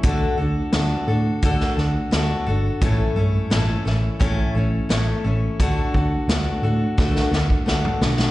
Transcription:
<<
  \new Staff \with { instrumentName = "Steel-string acoustic guitar" } { \time 4/4 \key d \lydian \tempo 4 = 86 <d a d' fis' a'>8 <d' fis' a'>8 <a d' fis' a'>8 <d' fis' a'>8 <d a d' fis' a'>8 <d' fis' a'>8 <a d' fis' a'>8 <d' fis' a'>8 | <a, e a cis' e' a'>8 <a cis' e' a'>8 <a cis' e' a'>8 <a cis' e' a'>8 <a, e a cis' e' a'>8 <a cis' e' a'>8 <a cis' e' a'>8 <a cis' e' a'>8 | <d a d' fis' a'>8 <d' fis' a'>8 <a d' fis' a'>8 <d' fis' a'>8 <d a d' fis' a'>8 <d' fis' a'>8 <a d' fis' a'>8 <d' fis' a'>8 | }
  \new Staff \with { instrumentName = "Fingered electric bass" } { \clef bass \time 4/4 \key d \lydian d,8 d,8 d,8 a,8 d,8 d,8 d,8 g,,8 | a,,8 g,8 a,,8 a,,8 a,,8 a,,8 a,,8 a,,8 | d,8 d,8 d,8 a,8 d,8 d,8 d,8 b,,8 | }
  \new DrumStaff \with { instrumentName = "Drums" } \drummode { \time 4/4 <hh bd>4 <hh sn>4 <hh bd>16 sn16 sn8 <hh sn>4 | <hh bd>4 <hh sn>8 sn8 <hh bd>4 <hh sn>4 | <hh bd>8 bd8 <hh sn>4 <bd sn>16 sn16 sn16 bd16 sn16 toml16 sn16 sn16 | }
>>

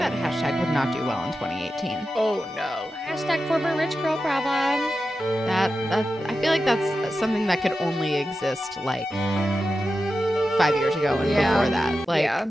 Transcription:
<<
  \new Staff \with { instrumentName = "Violin" } { \time 3/4 \key d \major \tempo 4 = 60 fis''2.~ | fis''2 g''4 | fis''2.~ | fis''2 g''4 | }
  \new Staff \with { instrumentName = "Violin" } { \time 3/4 \key d \major d''16 fis''16 b''16 d'''16 b''16 fis''16 d''16 fis''16 b''16 d'''16 b''16 fis''16 | d''16 fis''16 a''16 d'''16 a''16 fis''16 d''16 fis''16 cis''16 e''16 g''16 a''16 | d''16 fis''16 a''16 d'''16 a''16 fis''16 d''16 fis''16 a''16 d'''16 a''16 fis''16 | b'16 d''16 fis''16 g''16 fis''16 d''16 b'16 d''16 cis''16 e''16 g''16 cis'''16 | }
  \new Staff \with { instrumentName = "Viola" } { \time 3/4 \key d \major e'4 d'4. r8 | fis'4 b'4 a'4 | g'4 fis'4. r8 | d'16 e'16 fis'16 g'16 a'4 g'16 a'16 fis'16 g'16 | }
  \new Staff \with { instrumentName = "Cello" } { \clef bass \time 3/4 \key d \major b,4 r2 | d4 r4 a,4 | d4 r2 | g,4 r4 e,4 | }
>>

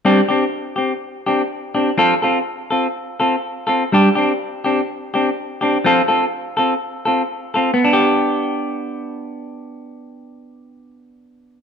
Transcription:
\new Staff \with { instrumentName = "Clean electric guitar" } { \time 4/4 \key g \mixolydian \tempo 4 = 124 <g c' d' g'>8 <c' d' g'>8 r8 <c' g'>8 r8 <c' d' g'>8 r8 <c' d' g'>8 | <f c' f' a'>8 <c' f' a'>8 r8 <c' f' a'>8 r8 <c' f' a'>8 r8 <c' f' a'>8 | <g d' g'>8 <c' d' g'>8 r8 <c' d' g'>8 r8 <c' d' g'>8 r8 <c' d' g'>8 | <f c' f' a'>8 <c' f' a'>8 r8 <c' f' a'>8 r8 <c' f' a'>8 r8 <c' f' a'>8 |
<b d' g'>1~ | <b d' g'>1 | }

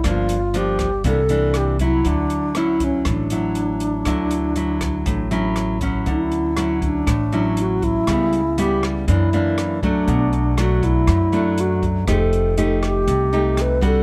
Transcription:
<<
  \new Staff \with { instrumentName = "Alto flute" } { \time 4/4 \key d \major \tempo 4 = 120 f'4 g'4 a'4 g'8 e'8 | d'4 e'8 cis'8 d'2~ | d'2. r4 | e'4. d'4. fis'8 e'8~ |
e'4 g'8 r8 e'4. d'8~ | d'4 fis'8 e'4. fis'8 r8 | a'4. g'4. b'8 a'8 | }
  \new Staff \with { instrumentName = "Nylon-string guitar" } { \time 4/4 \key d \major << { <f bes d'>8 r8 <f bes d'>8 r8 <e bes d'>8 <e bes d'>4 <fis e'>8~ | <fis e'>4 <fis cis' e'>4. <fis e'>4. | <fis e'>4 <fis e'>4. <fis cis' e'>4 <fis cis' e'>8~ | <fis cis' e'>4 <fis cis' e'>4 r8 <fis cis' e'>4. |
<g b e'>8 r8 <g b e'>4 <e ais d'>8 <e ais d'>4 <fis a d'>8~ | <fis a d'>4 <fis a d'>4. <fis a d'>4. | <a ees' g'>4 <a ees' g'>4. <a ees' g'>4 <g d' fis'>8 | } \\ { g,2 c2 | d2 a,2 | d2 a,2 | d2 a,2 |
cis2 fis,2 | b,2 fis,2 | f2 c2 | } >> }
  \new Staff \with { instrumentName = "Upright bass" } { \clef bass \time 4/4 \key d \major g,,2 c,2 | d,2 a,,2 | d,2 a,,2 | d,2 a,,2 |
cis,2 fis,2 | b,,2 fis,2 | f,,2 c,2 | }
  \new DrumStaff \with { instrumentName = "Drums" } \drummode { \time 4/4 <hh bd ss>8 hh8 hh8 <hh bd ss>8 <hh bd>8 hh8 <hh ss>8 <hh bd>8 | <hh bd>8 hh8 <hh ss>8 <hh bd>8 <hh bd ss>8 hh8 hh8 hh8 | <hh bd ss>8 hh8 hh8 <hh bd ss>8 <hh bd>8 hh8 <hh ss>8 <hh bd>8 | <hh bd>8 hh8 <hh ss>8 <hh bd>8 <hh bd ss>8 hh8 hh8 <hh bd>8 |
<hh bd ss>8 hh8 hh8 <hh ss>8 <hh bd>8 hh8 <hh ss>8 <hh bd>8 | <hh bd>8 hh8 <hh ss>8 <hh bd>8 <hh bd ss>8 hh8 hh8 <hh bd>8 | <hh bd ss>8 hh8 hh8 <hh ss>8 <hh bd>8 hh8 <hh ss>8 <hh bd>8 | }
>>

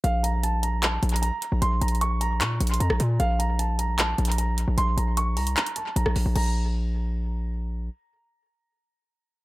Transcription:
<<
  \new Staff \with { instrumentName = "Grand piano" } { \time 4/4 \key bes \minor \tempo 4 = 152 f''8 bes''8 a''8 bes''8 a''8. bes''16 bes''4 | c'''8 bes''8 des'''8 bes''8 des'''8. c'''16 bes''8 r8 | f''8 bes''8 a''8 bes''8 a''8. bes''16 bes''4 | c'''8 bes''8 des'''8 bes''8 bes''8 a''8 bes''4 |
bes''2. r4 | r1 | }
  \new Staff \with { instrumentName = "808-style bass" } { \clef bass \time 4/4 \key bes \minor bes,,2~ bes,,8 bes,,8. r8 bes,,16 | bes,,8 bes,,4. bes,8 bes,,8 f,16 bes,,16 bes,8 | bes,,2~ bes,,8 bes,,4~ bes,,16 bes,,16 | bes,,8 bes,,4 c,8 r4 bes,,16 bes,,16 bes,,16 bes,,16 |
bes,,1 | r1 | }
  \new DrumStaff \with { instrumentName = "Drums" } \drummode { \time 4/4 hh8 hh8 hh8 hh8 \tuplet 3/2 { <hc hh>16 r16 r16 hh16 hh16 hh16 } hh8 hh8 | \tuplet 3/2 { hh16 r16 r16 hh16 hh16 hh16 } hh8 hh8 \tuplet 3/2 { <hc hh>16 r16 r16 hh16 hh16 hh16 } hh16 ss16 hh8 | hh8 hh8 hh8 hh8 \tuplet 3/2 { <hc hh>16 r16 r16 hh16 hh16 hh16 } hh8 hh8 | hh8 hh8 hh8 <hh hho>16 hh16 <hc hh>16 hh16 hh8 hh16 ss16 hho8 |
cymc4 r4 r4 r4 | r4 r4 r4 r4 | }
>>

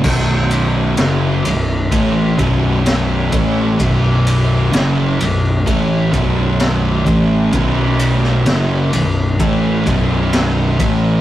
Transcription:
<<
  \new Staff \with { instrumentName = "Distorted electric guitar" } { \clef bass \time 4/4 \key c \lydian \tempo 4 = 64 <b,, fis, b,>4 <fis, cis fis>8 <b,, fis,>8 <a, e a>8 <b,, fis, b,>4 <a, e a>8 | <b,, fis, b,>4 <fis, cis fis>8 <b,, fis,>8 <a, e a>8 <b,, fis, b,>4 <a, e a>8 | <b,, fis, b,>4 <fis, cis fis>8 <b,, fis,>8 <a, e a>8 <b,, fis, b,>4 <a, e a>8 | }
  \new Staff \with { instrumentName = "Distorted electric guitar" } { \clef bass \time 4/4 \key c \lydian <b,, fis, b,>4 <fis, cis fis>8 <b,, fis,>8 <a, e a>8 <b,, fis, b,>4 <a, e a>8 | <b,, fis, b,>4 <fis, cis fis>8 <b,, fis,>8 <a, e a>8 <b,, fis, b,>4 <a, e a>8 | <b,, fis, b,>4 <fis, cis fis>8 <b,, fis,>8 <a, e a>8 <b,, fis, b,>4 <a, e a>8 | }
  \new Staff \with { instrumentName = "Picked electric bass" } { \clef bass \time 4/4 \key c \lydian b,,,4 fis,,8 b,,,8 a,,8 b,,,4 a,,8 | b,,,4 fis,,8 b,,,8 a,,8 b,,,4 a,,8 | b,,,4 fis,,8 b,,,8 a,,8 b,,,4 a,,8 | }
  \new DrumStaff \with { instrumentName = "Drums" } \drummode { \time 4/4 <cymc bd>8 cymr8 <cymr sn>8 cymr8 <bd cymr>8 <bd cymr>8 <cymr sn>8 <bd cymr>8 | <bd cymr>8 cymr8 <cymr sn>8 cymr8 <bd cymr>8 <bd cymr>8 <cymr sn>8 <bd cymr>8 | <bd cymr>8 cymr16 sn16 <cymr sn>8 cymr8 <bd cymr>8 <bd cymr>8 <cymr sn>8 <bd cymr>8 | }
>>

